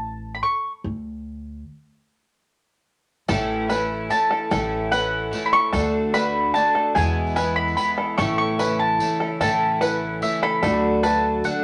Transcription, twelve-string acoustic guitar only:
3.28 A2 E3 A3 C#4 E4
3.68 E3 A3 C#4 E4
4.10 E3 A3 C#4 E4
4.50 A2 E3 A3 C#4 E4
4.91 E3 A3 C#4 E4
5.31 E3 A3 C#4 E4
5.52 A3 C#4 E4
5.73 D3 A3 D4 F#4
6.13 D3 A3 D4 F#4
6.54 D3 A3 D4 F#4
6.96 E2 B2 E3 G#3 B3 E4
7.36 E3 G#3 B3 E4
7.77 E3 G#3 B3 E4
8.18 A2 E3 A3 C#4 E4
8.59 E3 A3 C#4 E4
8.99 E3 A3 C#4 E4
9.20 A3 C#4 E4
9.40 A2 E3 A3 C#4 E4
9.81 E3 A3 C#4 E4
10.22 E3 A3 C#4 E4
10.63 D3 A3 D4 F#4
11.03 D3 A3 D4 F#4
11.44 D3 A3 D4 F#4

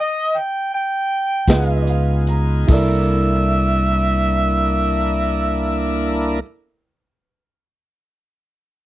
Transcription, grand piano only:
1.48 F4 G#4 B4 D#5
1.89 F5
2.29 A#5
2.67 E4 A4 A#4
2.72 D5

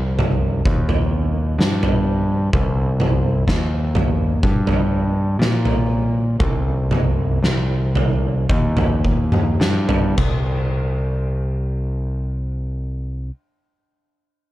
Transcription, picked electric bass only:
Already playing: C2
0.65 D#2
1.58 G2
2.53 C2
3.48 D#2
4.43 G2
5.39 A#2
6.40 C2
7.43 C2
8.49 D#2
9.60 G2
10.18 C2

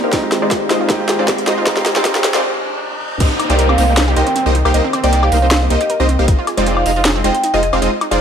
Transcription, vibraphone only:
3.69 F5
3.78 F5
4.17 G5
4.27 G5
5.04 G5
5.13 G5
5.23 F5
5.32 F5
5.42 F5
5.70 D#5
5.81 D#5
6.77 F5
6.86 F5
7.24 G5
7.34 G5
7.54 D#5

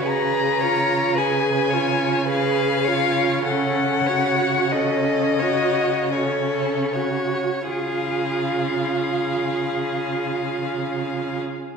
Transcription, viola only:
0.07 G#4
0.62 F4
1.17 G#4
1.73 F4
2.30 G#4
2.87 F4
3.46 C#4
4.09 F#4
4.74 C#4
5.41 F#4
6.14 C#4
6.95 F#4
7.71 F4

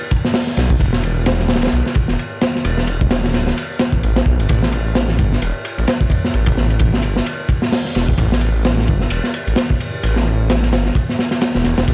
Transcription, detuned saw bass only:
0.57 B1
0.80 E1
1.49 D1
1.72 B1
2.09 E1
2.65 E1
3.34 D1
3.92 A1
4.03 A1
4.26 B1
4.39 G1
4.50 A1
5.19 G1
5.42 E1
5.78 A1
6.34 A1
7.03 G1
7.96 E1
8.18 A1
8.89 G1
9.11 E1
9.47 A1
10.03 A1
10.72 G1
11.55 E1
11.65 E1
11.78 E1
11.88 E1

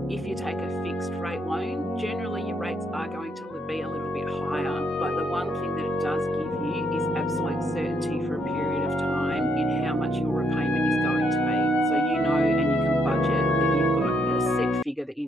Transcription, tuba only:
Already playing: C#2
0.23 F#2
3.50 F#1
6.46 G#1
8.38 F#1
9.34 B1
12.14 C#2
14.00 B1

